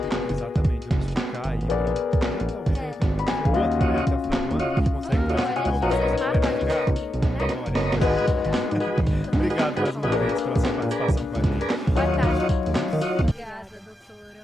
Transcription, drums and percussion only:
0.03 closed hi-hat
0.12 snare, clap, closed hi-hat
0.29 closed hi-hat
0.38 closed hi-hat
0.56 kick, closed hi-hat
0.65 kick, closed hi-hat
0.82 closed hi-hat
0.91 kick, snare, closed hi-hat
1.08 closed hi-hat
1.17 snare, clap, closed hi-hat
1.35 closed hi-hat
1.44 closed hi-hat
1.61 closed hi-hat
1.70 closed hi-hat
1.87 closed hi-hat
1.96 closed hi-hat
2.13 kick, closed hi-hat
2.22 snare, clap, closed hi-hat
2.40 closed hi-hat
2.49 closed hi-hat
2.66 kick, closed hi-hat
2.75 closed hi-hat
2.93 closed hi-hat
3.01 kick, snare, closed hi-hat
3.19 closed hi-hat
3.28 snare, clap, closed hi-hat
3.45 kick, closed hi-hat
3.54 closed hi-hat
3.71 closed hi-hat
3.81 kick, closed hi-hat
3.98 closed hi-hat
4.07 kick, closed hi-hat
4.24 closed hi-hat
4.33 snare, clap, closed hi-hat
4.51 closed hi-hat
4.59 closed hi-hat
4.77 kick, closed hi-hat
4.86 kick, closed hi-hat
5.03 closed hi-hat
5.12 kick, snare, closed hi-hat
5.29 closed hi-hat
5.38 snare, clap, closed hi-hat
5.56 closed hi-hat
5.65 closed hi-hat
5.82 closed hi-hat
5.91 closed hi-hat, tambourine
6.08 closed hi-hat
6.17 closed hi-hat, tambourine
6.34 kick, closed hi-hat
6.44 snare, clap, closed hi-hat, tambourine
6.61 closed hi-hat
6.70 open hi-hat, tambourine
6.87 kick, closed hi-hat
6.96 closed hi-hat, tambourine
7.14 closed hi-hat
7.23 kick, snare, closed hi-hat
7.40 closed hi-hat
7.49 snare, closed hi-hat
7.66 closed hi-hat
7.75 snare, open hi-hat
7.93 snare, closed hi-hat
8.02 kick, closed hi-hat, crash, tambourine
8.19 closed hi-hat
8.28 kick, closed hi-hat, tambourine
8.45 closed hi-hat
8.54 snare, clap, closed hi-hat, tambourine
8.72 closed hi-hat
8.80 closed hi-hat, tambourine
8.98 kick, closed hi-hat
9.07 kick, closed hi-hat, tambourine
9.24 closed hi-hat
9.33 kick, snare, closed hi-hat
9.50 closed hi-hat
9.59 snare, clap, closed hi-hat, tambourine
9.77 closed hi-hat
9.85 closed hi-hat, tambourine
10.03 closed hi-hat
10.12 closed hi-hat, tambourine
10.29 closed hi-hat
10.38 closed hi-hat, tambourine
10.55 kick, closed hi-hat
10.64 snare, clap, closed hi-hat, tambourine
10.82 closed hi-hat
10.91 closed hi-hat, tambourine
11.08 kick, closed hi-hat
11.17 closed hi-hat, tambourine
11.35 closed hi-hat
11.44 kick, snare, closed hi-hat
11.61 closed hi-hat
11.70 snare, clap, closed hi-hat, tambourine
11.87 kick, closed hi-hat
11.96 closed hi-hat, tambourine
12.14 closed hi-hat
12.23 kick, closed hi-hat, tambourine
12.40 closed hi-hat
12.49 kick, closed hi-hat, tambourine
12.66 closed hi-hat
12.75 snare, clap, closed hi-hat, tambourine
12.93 closed hi-hat
13.01 closed hi-hat, tambourine
13.19 kick, closed hi-hat
13.28 kick, closed hi-hat, tambourine

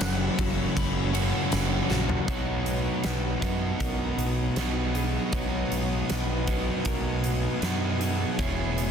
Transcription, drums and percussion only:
0.01 snare, ride, tambourine
0.39 kick, ride, tambourine
0.77 kick, ride, tambourine
1.14 ride, tambourine
1.52 snare, ride, tambourine
1.90 snare, tambourine
2.09 floor tom
2.28 kick, closed hi-hat
2.66 closed hi-hat
3.04 snare, closed hi-hat
3.42 kick, closed hi-hat
3.80 kick, closed hi-hat
4.19 closed hi-hat
4.56 snare, closed hi-hat
4.95 closed hi-hat
5.33 kick, closed hi-hat
5.72 closed hi-hat
6.10 snare, closed hi-hat
6.47 kick, closed hi-hat
6.85 kick, closed hi-hat
7.24 closed hi-hat
7.62 snare, closed hi-hat
8.01 closed hi-hat
8.39 kick, closed hi-hat
8.78 closed hi-hat

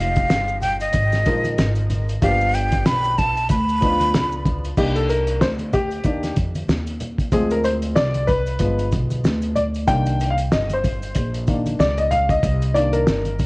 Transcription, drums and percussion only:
0.16 kick, closed hi-hat, maracas
0.30 snare, closed hi-hat, maracas
0.48 maracas
0.62 closed hi-hat, low conga, maracas
0.80 closed hi-hat, maracas
0.93 kick, closed hi-hat, maracas
1.12 snare, closed hi-hat, maracas
1.25 kick, closed hi-hat, high conga, maracas
1.44 closed hi-hat, high conga, maracas
1.58 snare, closed hi-hat, low conga, maracas
1.75 closed hi-hat, maracas
1.90 closed hi-hat, high conga, low conga, maracas
2.09 closed hi-hat, maracas
2.22 kick, closed hi-hat, maracas
2.40 maracas
2.54 closed hi-hat, maracas
2.72 kick, closed hi-hat, maracas
2.86 snare, closed hi-hat, maracas
3.04 maracas
3.18 kick, closed hi-hat, low conga, maracas
3.37 closed hi-hat, maracas
3.49 kick, closed hi-hat, high conga, maracas
3.68 closed hi-hat, maracas
3.82 kick, closed hi-hat, maracas
4.00 closed hi-hat, high conga, maracas
4.14 snare, closed hi-hat, low conga, maracas
4.32 maracas
4.45 kick, closed hi-hat, high conga, low conga, maracas
4.64 closed hi-hat, maracas
4.77 kick, crash, maracas
4.96 closed hi-hat, maracas
5.09 closed hi-hat, maracas
5.27 closed hi-hat, maracas
5.41 snare, maracas
5.59 closed hi-hat, high conga, maracas
5.73 kick, closed hi-hat, low conga, maracas
5.91 closed hi-hat, maracas
6.04 kick, closed hi-hat, maracas
6.23 snare, closed hi-hat, maracas
6.36 kick, closed hi-hat, high conga, maracas
6.55 closed hi-hat, high conga, maracas
6.69 snare, maracas
6.87 closed hi-hat, maracas
7.00 closed hi-hat, low conga, maracas
7.19 kick, closed hi-hat, maracas
7.32 kick, closed hi-hat, maracas
7.51 closed hi-hat, maracas
7.64 closed hi-hat, maracas
7.82 closed hi-hat, maracas
7.96 snare, maracas
8.14 closed hi-hat, high conga, maracas
8.28 kick, closed hi-hat, low conga, maracas
8.46 closed hi-hat, maracas
8.59 kick, closed hi-hat, maracas
8.79 closed hi-hat, maracas
8.92 kick, closed hi-hat, high conga, maracas
9.10 closed hi-hat, high conga, maracas
9.24 snare, maracas
9.42 closed hi-hat, maracas
9.56 closed hi-hat, low conga, maracas
9.74 closed hi-hat, maracas
9.88 kick, closed hi-hat, maracas
10.06 closed hi-hat, maracas
10.20 closed hi-hat, maracas
10.38 closed hi-hat, maracas
10.52 snare, maracas
10.70 closed hi-hat, high conga, maracas
10.84 kick, closed hi-hat, low conga, maracas
11.02 closed hi-hat, maracas
11.15 kick, closed hi-hat, maracas
11.34 closed hi-hat, maracas
11.47 kick, closed hi-hat, high conga, maracas
11.66 closed hi-hat, high conga, maracas
11.80 snare, maracas
11.97 closed hi-hat, maracas
12.11 closed hi-hat, low conga, maracas
12.29 kick, closed hi-hat, maracas
12.43 kick, closed hi-hat, maracas
12.62 closed hi-hat, maracas
12.75 closed hi-hat, maracas
12.93 closed hi-hat, maracas
13.07 snare, maracas
13.25 closed hi-hat, high conga, maracas
13.39 kick, closed hi-hat, low conga, maracas

